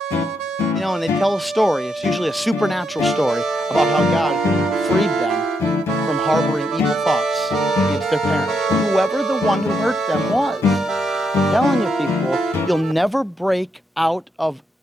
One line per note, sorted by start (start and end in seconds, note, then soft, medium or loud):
0.00 0.35 C#5 medium
0.10 0.21 A2 medium
0.10 0.21 E3 medium
0.10 0.21 A3 medium
0.10 0.21 C#4 medium
0.10 0.22 E4 medium
0.39 0.71 C#5 medium
0.59 0.77 A2 medium
0.59 0.77 E3 medium
0.59 0.77 A3 medium
0.59 0.77 C#4 medium
0.59 0.78 E4 medium
0.75 0.86 E5 medium
0.86 2.49 D5 medium
1.07 1.16 D3 medium
1.07 1.17 A3 medium
1.07 1.17 D4 medium
1.07 1.17 F4 medium
2.03 2.12 D3 medium
2.03 2.13 A3 medium
2.03 2.13 D4 medium
2.03 2.13 F4 medium
2.52 2.69 D3 soft
2.52 2.70 A3 medium
2.52 2.70 D4 medium
2.52 2.70 F4 medium
2.57 2.77 D5 medium
2.78 2.89 C#5 medium
2.91 3.01 D5 medium
2.99 3.09 D3 medium
2.99 3.10 A3 medium
2.99 3.10 D4 medium
2.99 3.10 F4 medium
2.99 3.25 A4 medium
2.99 3.75 D5 medium
3.04 3.14 F5 medium
3.26 3.94 A4 medium
3.26 3.76 E5 medium
3.73 3.90 D3 medium
3.73 3.91 A3 medium
3.73 3.90 D4 medium
3.73 3.91 F4 medium
3.73 4.21 F4 medium
3.73 4.23 A#4 medium
3.77 4.20 D5 medium
3.97 4.14 G2 medium
3.97 4.14 D3 medium
3.97 4.14 F3 medium
3.97 4.15 A#3 medium
3.97 4.15 D4 medium
3.97 4.15 G4 medium
4.22 4.88 D4 medium
4.22 4.69 F4 medium
4.22 4.67 A#4 medium
4.44 4.61 G2 medium
4.44 4.62 D3 medium
4.44 4.62 F3 soft
4.44 4.62 A#3 medium
4.44 4.62 D4 medium
4.44 4.62 G4 medium
4.70 5.26 E4 medium
4.70 5.59 F4 medium
4.70 5.25 A4 medium
4.89 4.99 D3 medium
4.89 5.00 F3 medium
4.89 5.00 A3 medium
4.89 5.00 D4 medium
4.89 5.00 E4 medium
5.27 5.82 E4 medium
5.27 5.61 G4 medium
5.60 5.78 D3 medium
5.60 5.78 F3 medium
5.60 5.78 A3 medium
5.60 5.79 D4 medium
5.60 5.79 E4 medium
5.64 5.74 A4 medium
5.86 6.03 C#3 medium
5.86 6.03 E3 medium
5.86 6.03 A3 medium
5.86 6.03 C#4 medium
5.86 6.03 E4 medium
5.86 6.77 E4 medium
5.86 6.77 A4 medium
5.86 6.31 C#5 medium
6.32 6.49 C#3 medium
6.32 6.50 E3 medium
6.32 6.50 A3 medium
6.32 6.50 C#4 medium
6.32 6.51 E4 medium
6.32 6.45 D5 medium
6.60 6.64 C#5 medium
6.71 6.76 D5 medium
6.79 6.88 D3 medium
6.79 6.88 A3 medium
6.79 6.88 D4 medium
6.79 6.89 F#4 medium
6.83 7.03 A4 medium
6.83 7.52 D5 medium
6.83 6.94 F#5 medium
7.04 7.52 A4 medium
7.04 7.54 E5 medium
7.50 7.68 D3 medium
7.50 7.68 A3 medium
7.50 7.68 D4 medium
7.50 7.68 F#4 medium
7.50 7.98 A4 medium
7.50 7.98 A#4 medium
7.50 7.97 D5 medium
7.76 7.92 G2 medium
7.76 7.92 D3 medium
7.76 7.92 G3 medium
7.76 7.93 A#3 medium
7.76 7.92 D4 medium
7.76 7.93 A4 medium
8.00 8.46 A4 medium
8.00 8.67 A#4 medium
8.00 8.44 F5 medium
8.23 8.40 G2 medium
8.23 8.40 D3 medium
8.23 8.40 G3 medium
8.23 8.40 A#3 medium
8.23 8.41 D4 medium
8.23 8.40 A4 medium
8.48 9.07 A4 medium
8.48 9.39 C#5 medium
8.48 9.03 E5 medium
8.70 8.79 A2 medium
8.70 8.79 E3 medium
8.70 8.80 A3 medium
8.70 8.80 C#4 medium
8.70 8.80 E4 medium
9.09 9.67 A4 medium
9.09 9.45 D5 medium
9.41 9.59 A2 medium
9.41 9.59 E3 medium
9.41 9.60 A3 medium
9.41 9.60 C#4 medium
9.41 9.60 E4 medium
9.41 9.55 C#5 medium
9.65 9.83 A2 medium
9.65 9.83 E3 medium
9.65 9.83 A3 medium
9.65 9.83 C#4 medium
9.65 9.83 E4 medium
9.65 10.61 A4 medium
9.65 10.39 C#5 medium
9.65 10.13 E5 medium
10.14 10.32 A2 medium
10.14 10.32 E3 medium
10.14 10.32 A3 medium
10.14 10.32 C#4 medium
10.14 10.32 E4 medium
10.14 10.39 D5 medium
10.40 10.51 C#5 medium
10.51 10.57 D5 medium
10.62 10.72 G2 medium
10.62 10.72 D3 medium
10.62 10.72 G3 medium
10.62 10.72 A#3 medium
10.62 10.72 D4 medium
10.62 10.73 G4 medium
10.62 10.87 A#4 medium
10.62 11.34 D5 medium
10.62 10.75 F5 medium
10.88 11.56 G4 medium
10.88 11.56 A#4 medium
10.88 11.37 E5 medium
11.34 11.52 G2 medium
11.34 11.52 D3 medium
11.34 11.52 G3 medium
11.34 11.53 A#3 medium
11.34 11.53 D4 medium
11.34 11.53 G4 medium
11.34 11.58 D5 medium
11.60 11.77 D3 medium
11.60 11.77 F3 medium
11.60 11.77 A3 medium
11.60 11.77 D4 medium
11.60 11.78 E4 medium
11.60 12.52 E4 medium
11.60 12.52 F4 medium
11.60 11.83 C#5 medium
11.85 12.05 A#4 medium
12.06 12.24 D3 medium
12.06 12.24 F3 medium
12.06 12.24 A3 medium
12.06 12.24 D4 medium
12.06 12.24 E4 medium
12.06 12.18 A#4 medium
12.32 12.55 A4 medium
12.54 12.63 A2 medium
12.54 12.63 E3 medium
12.54 12.63 A3 medium
12.54 12.63 C#4 medium
12.54 12.64 E4 medium
12.54 12.63 A#4 medium
12.63 12.72 A4 medium
12.71 12.81 G4 medium
12.82 12.91 A4 medium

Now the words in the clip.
You know, and they tell a story, it's usually a supernatural story about how God freed them from harboring evil thoughts against their parent or whoever the one who hurt them was. I'm telling you, people, you'll never break out of